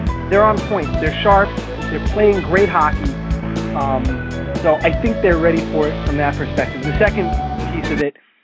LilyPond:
<<
  \new Staff \with { instrumentName = "Lead electric guitar" } { \time 4/4 \key a \mixolydian \tempo 4 = 120 b'8 cis''8 d''8 e''8 \tuplet 3/2 { cis''4 b'8~ b'8 a'4 } | g'8 b'8 cis''2~ cis''8 r8 | b'8 cis''8 d''8 e''8 cis''4. d''8~ | d''4 e''8 fis''2 d''32 cis''32 d''16 | }
  \new Staff \with { instrumentName = "Tonewheel organ" } { \time 4/4 \key a \mixolydian << { g'2 a'2 | b'2 cis''2 | b'2 cis''2 | d''2 d''2 | } \\ { b2 cis'2 | d'2 e'2~ | e'1 | g'2 fis'2 | } >> }
  \new Staff \with { instrumentName = "Tonewheel organ" } { \time 4/4 \key a \mixolydian e1 | g2 a2 | g2 a2 | b2 a2 | }
  \new Staff \with { instrumentName = "Distorted electric guitar" } { \clef bass \time 4/4 \key a \mixolydian <e, b, e>4. <e, b, e>8 <a, e a>4. <a, e a>8 | <g, d g>4. <g, d g>8 <a, e a>4. <a, e a>8 | <e, b, e>4. <e, b, e>8 <a, e a>4. <a, e a>8 | <g, d g>4. <g, d g>8 <d a d'>4. <d a d'>8 | }
  \new Staff \with { instrumentName = "Fingered electric bass" } { \clef bass \time 4/4 \key a \mixolydian e,,8. cis,8 r16 b,,8 a,,8. a,,8. a,,8 | g,,8. e,,8 r16 g,,8 a,,8. a,,8. a,,8 | e,,8. cis,8 r16 b,,8 a,,8. a,,8. a,,8 | g,,8. e,,8 r16 d,8 d,8 cis,8 b,,8 a,,8 | }
  \new DrumStaff \with { instrumentName = "Drums" } \drummode { \time 4/4 <hh bd>8 hh8 <hh sn>8 hh16 <bd sn>16 <hh bd>8 <hh bd>8 <hh sn>8 hh8 | <hh bd>8 hh8 <hh sn>8 hh16 <bd sn>16 <hh bd>8 <hh bd>8 <hh sn>8 hh8 | <hh bd>8 hh8 <hh sn>8 hh16 bd16 <hh bd>8 <hh bd>8 <hh sn>8 hh8 | <hh bd>8 hh8 <hh sn>8 hh16 bd16 <hh bd>8 <hh bd>8 sn8 sn16 sn16 | }
>>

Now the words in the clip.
they're on point. They're sharp. They're playing great hockey. Um, so I think they're ready for it from that perspective. The second piece of it